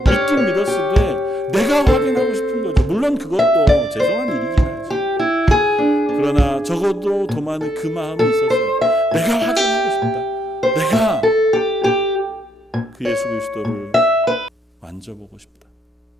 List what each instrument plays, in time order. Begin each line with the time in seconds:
0.06 steel-string acoustic guitar A2 C#4 G4 C#5, kick
0.37 steel-string acoustic guitar C#5
0.67 steel-string acoustic guitar G4
0.96 steel-string acoustic guitar A2, kick
1.57 steel-string acoustic guitar C#5
1.86 steel-string acoustic guitar D3 C4 A4 C5, kick
2.17 steel-string acoustic guitar C5
2.76 steel-string acoustic guitar D3, kick
3.39 steel-string acoustic guitar E5
3.67 steel-string acoustic guitar E3 D5, kick
4.00 steel-string acoustic guitar C5
4.28 steel-string acoustic guitar E4
4.58 steel-string acoustic guitar E3, kick
4.90 steel-string acoustic guitar G4
5.19 steel-string acoustic guitar E4
5.47 steel-string acoustic guitar E3 G#4, kick
5.78 steel-string acoustic guitar D4
6.09 steel-string acoustic guitar D4
6.38 steel-string acoustic guitar E3, kick
7.29 steel-string acoustic guitar A2
7.61 steel-string acoustic guitar A4
8.19 steel-string acoustic guitar A2 A4
8.50 steel-string acoustic guitar C5
8.81 steel-string acoustic guitar E5
9.11 steel-string acoustic guitar A2
9.41 steel-string acoustic guitar E4
9.56 steel-string acoustic guitar G4
10.02 steel-string acoustic guitar A2
10.63 steel-string acoustic guitar C5
10.93 steel-string acoustic guitar A2 E5
11.23 steel-string acoustic guitar A4
11.53 steel-string acoustic guitar G4
11.83 steel-string acoustic guitar A2 G4
12.74 steel-string acoustic guitar A2
13.05 steel-string acoustic guitar C#5
13.65 steel-string acoustic guitar A2
13.94 steel-string acoustic guitar E5
14.27 steel-string acoustic guitar B4